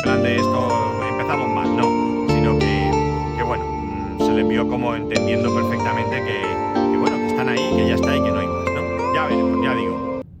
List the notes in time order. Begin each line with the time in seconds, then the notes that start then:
0.05 G2 A#3 D4 F4 G4 D5
0.38 C5
0.70 A#4
1.02 G4
1.34 A4
1.64 A#3 D4 F4 A#4
1.83 A#4
2.28 D2 D3 A3 D4 F4 A4
2.61 G4
2.93 A4
4.20 A3 D4 F4 A4
5.15 G2 A#3 D4 F4 G4 D5
5.48 C5
5.80 A#4
6.12 G4
6.44 A4
6.75 A#3 D4 F4 G4
7.07 A4
7.57 C5
7.71 F2 A3 C4 F4 A4
8.03 D5
8.67 C5
8.99 C5
9.30 A3 C4 F4 C5
9.64 A#4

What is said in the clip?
plan de esto empezamos mal, no, sino que, que bueno, mm, se les vio como entendiendo perfectamente que, que bueno, que están ahí, que ya está y que no hay más, ¿no? Ya veremos, ya digo.